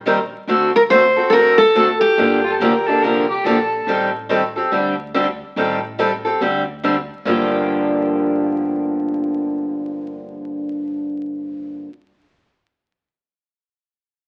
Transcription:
Already playing: A#1
0.06 D#3 G3 A#3 C4 D#4 G4 A#4 C5
0.47 D2 D3 A3 C4 F#4 A4
0.76 A#4
0.90 D3 A3 C4 F#4 A4 C5
1.16 C4 F#4 A4
1.30 A1 D3 A3 F#4 A4 A#4
1.34 C4 A4
1.58 A4
1.75 D3 A3 C4 F#4 A4
2.01 G4
2.18 G1 D3 F3 A#3 D4 G4
2.44 F4
2.51 A4
2.60 D2 D3 F3 A#3 D4 G4 A#4
2.86 A#3 D4 G4 A4
3.02 C2 D3 F3 A#3 D4 G4 A#4
3.29 G4
3.44 A#1 D3 F3 A#3 D4 G4 A4
3.87 A1 D#3 G3 C4 G4 A4
4.29 D#3 G3 C4 G4 A4
4.56 C4 G4 A4
4.72 D2 D3 G3 C4 D4 G4
5.14 D3 G3 C4 D4 G4
5.56 A1 D#3 G3 C4 G4 A4
5.99 D#3 G3 C4 G4 A4
6.25 C4 G4 A4
6.41 D2 D3 G3 C4 D4 G4
6.84 D3 G3 C4 D4 G4
7.25 G1 G2 D3 F3 A#3 D4 G4

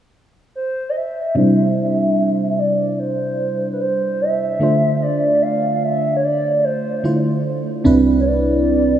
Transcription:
0.55 C5
0.89 D#5
0.96 E5
1.35 C3 G3 D4 E4 C5
2.59 D5
2.99 C5
3.73 B4
3.80 C5
4.21 E5
4.60 D3 A3 D4 F4 C5
5.02 D5
5.42 F5
5.76 F5
5.83 E5
6.17 C#5
6.24 D5
6.64 C5
7.04 D3 A3 E4 F4 C5
7.84 C2 C3 C4 D4 E4 B4
8.20 C#5
8.26 D5

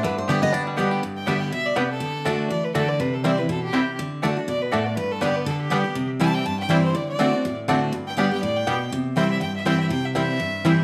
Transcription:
Already playing: D4
0.03 G2 D3 B4
0.18 C5
0.28 D3 G3 B3 G4 D5 G5
0.42 B3 D#5
0.53 D3 D4 D5
0.67 G3
0.77 D3 G3 B3 G4 D5 G5
0.91 G4
1.03 G2
1.17 G5
1.26 D3 G3 B3 D4 G4 D5 E5 G5
1.40 G5
1.52 B2 E5
1.66 D5
1.76 C3 G3 B3 D4 G4 B4 D5 G5
1.90 A4
2.00 D3
2.25 D3 A3 D4 F#4 D5 A5
2.50 E3 D5
2.64 B4
2.74 D3 A3 D4 F#4 A4 D5 A5
2.88 D5
3.00 C3 B4
3.14 A4
3.24 E3 G3 C4 E4 C5 D5 G5
3.38 C4 E4 B4
3.49 B2 A4
3.63 G4
3.73 C3 G3 C4 E4 C5 G5
3.99 D3
4.22 D3 A3 D4 F#4 D5 A5
4.37 D4 F#4
4.48 B2 D5
4.61 B4
4.72 A2 A3 D4 F#4 A4 D5 A5
4.86 D5
4.97 G2 B4
5.11 A4
5.21 D3 G3 B3 D4 G4 D5 G5
5.36 B4
5.46 D3 A4
5.60 G4
5.70 D3 G3 B3 D4 G4 D5 G5
5.84 B3 G4
5.95 C3
6.20 E3 G3 C4 E4 C5 G5 A5
6.34 G5
6.45 G2 A5
6.59 G5
6.69 E3 G3 C4 E4 C5 D5 G5
6.85 C5
6.95 D3 D5
7.08 D5
7.19 D3 A3 C4 D4 F#4 D5 A5
7.33 C4 F#4
7.45 A2
7.68 D3 A3 C4 D4 F#4 D5 A5
7.92 G2
8.07 G5
8.17 D3 G3 B3 D4 G4 D5 G5
8.32 B3 G4 G5
8.43 A2 D5
8.56 G5
8.67 B2 G3 B3 D4 G4 D5 G5
8.92 C3
9.16 E3 G3 C4 E4 C5 G5
9.31 E5
9.41 G2 G5
9.56 E5
9.65 E3 G3 C4 E4 C5 G5
9.80 E5
9.90 C3 G5
10.05 E5
10.15 E3 G3 C4 E4 C5 E5 G5
10.40 G2
10.65 E3 G3 C4 E4 C5 G5

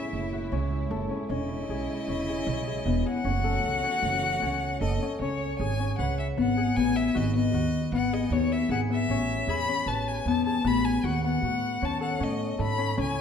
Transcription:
Already playing: A2 G#3 B3 C#4 E4 F#4 G#4 E5
0.13 F#1
0.33 F#4
0.52 C#2 C#4
0.91 F#1 A4
1.11 C#4
1.29 E1 C#3 C#4 E4 D#5
1.69 B1 G#4
2.08 E1 C#4
2.29 G#4
2.47 B1 C#4
2.67 G#4
2.86 E1 B3
3.05 G#4 F#5
3.24 F#1 E3 A3 C#4 F#4
3.44 A4
3.64 C#2
3.83 C#4
4.03 F#1
4.22 F#4
4.42 C#2 C#4
4.81 F#1 A4 D#5
5.02 C#4
5.20 C#2 C#4 C#5
5.59 G#1 G#4 G#5
5.80 C#4
5.98 C#2 B4 F#5
6.19 E5
6.37 G#1 B3 F#5
6.57 G#4
6.76 A1 B3 G#5
6.96 E5
7.15 G#1 F#4 D#5
7.34 B3 D#5
7.53 D#2 F#4
7.92 G#1 B3 F#5
8.13 G#4 D#5
8.30 D#2 B3 C#5
8.52 E5
8.69 G#1 G#4 F#5
8.90 B3 E5
9.08 A1 C#4
9.47 E2 G#4 B5
9.69 C#4
9.86 A1 B4 A5
10.08 G#5
10.26 E2 B3 A5
10.46 G#4 A5
10.64 A1 B3 B5
10.85 G#5
11.04 D#2 F#4 F#5
11.24 B3 F#5
11.43 A2 F#4
11.82 D#2 C#4 A5
12.01 A4 F#5
12.20 A2 C#4 D#5
12.59 G#2 A4 B5
12.78 C#4
12.97 C#2 C#3 B3 C#4 E4 G#5

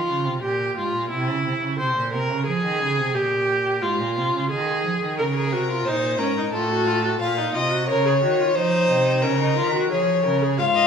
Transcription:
Already playing: F4
0.08 C#3
0.25 C3
0.42 A#2 G4
0.77 G#2 F4
0.94 A#2
1.11 C3 E4
1.28 C#3
1.45 C3
1.62 C#3
1.79 C3 C5
1.96 A#2
2.13 C3 A#4
2.30 C#3
2.46 F3 G#4
2.64 D#3
2.81 C#3
2.98 C3
3.14 A#2 G4
3.82 G#2 F4
4.00 A#2
4.16 C3
4.33 C#3
4.50 D#3 G#4
4.84 F3
5.01 D#3
5.17 C#3 A#4
5.36 G#4
5.52 C3 F#4
5.70 F4
5.85 A#2 D#4 C5
6.19 G#2 C#4 A#4
6.38 D#4
6.53 A2 F4 A4
6.70 F#4
6.87 F4
7.04 F#4
7.20 A#2 F4 F5
7.37 D#4
7.54 C3 F4 D#5
7.71 F#4
7.88 C#3 A#4 C#5
8.06 G#4
8.22 D#3 F#4
8.40 F4
8.55 F3 D#4 C5
8.90 C3
9.23 C#3 C#4 A#4
9.40 D#4
9.57 D#3 F4
9.74 F#4
9.91 F3 G#4 C#5
10.25 C#3 A#4
10.42 G#4
10.58 G#2 F4 F5
10.76 D#5

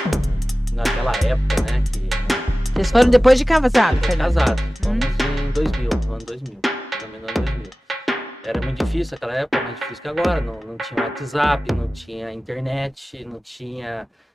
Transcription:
0.06 mid tom
0.13 D1, kick, closed hi-hat
0.24 closed hi-hat
0.42 closed hi-hat
0.49 closed hi-hat
0.67 closed hi-hat
0.85 snare, closed hi-hat
1.14 struck metal
1.21 G1, closed hi-hat
1.50 struck metal
1.57 kick, closed hi-hat
1.68 closed hi-hat, struck metal
1.86 D1, closed hi-hat
1.93 closed hi-hat
2.12 closed hi-hat, struck metal
2.30 snare, closed hi-hat
2.48 D1
2.66 closed hi-hat
2.76 kick
2.84 E1, struck metal
3.02 kick, closed hi-hat
3.13 closed hi-hat
3.31 D1, closed hi-hat
3.38 closed hi-hat
3.56 closed hi-hat
3.75 snare, closed hi-hat
3.92 F1
4.03 struck metal
4.11 closed hi-hat
4.29 C2
4.40 struck metal
4.47 kick, closed hi-hat
4.58 closed hi-hat, struck metal
4.76 closed hi-hat
4.83 D1, closed hi-hat
5.01 closed hi-hat, struck metal
5.20 snare, closed hi-hat
5.37 struck metal
5.55 E1, closed hi-hat
5.66 kick
5.73 F1, struck metal
5.91 kick, closed hi-hat
6.02 closed hi-hat
6.20 closed hi-hat
6.28 closed hi-hat
6.46 closed hi-hat
6.64 snare, closed hi-hat
6.92 struck metal
7.00 closed hi-hat
7.28 struck metal
7.36 kick, closed hi-hat
7.47 closed hi-hat, struck metal
7.65 closed hi-hat
7.72 closed hi-hat
7.90 closed hi-hat, struck metal
8.08 snare, closed hi-hat
8.44 closed hi-hat
8.55 kick
8.62 struck metal
8.80 kick, closed hi-hat
8.91 closed hi-hat
9.09 closed hi-hat
9.16 closed hi-hat
9.35 closed hi-hat
9.53 snare, closed hi-hat
9.81 struck metal
9.89 closed hi-hat
10.17 struck metal
10.25 kick, closed hi-hat
10.36 closed hi-hat, struck metal
10.54 closed hi-hat
10.62 closed hi-hat
10.80 closed hi-hat, struck metal
10.97 snare, closed hi-hat
11.15 struck metal
11.33 closed hi-hat
11.44 kick
11.51 struck metal
11.69 kick, floor tom

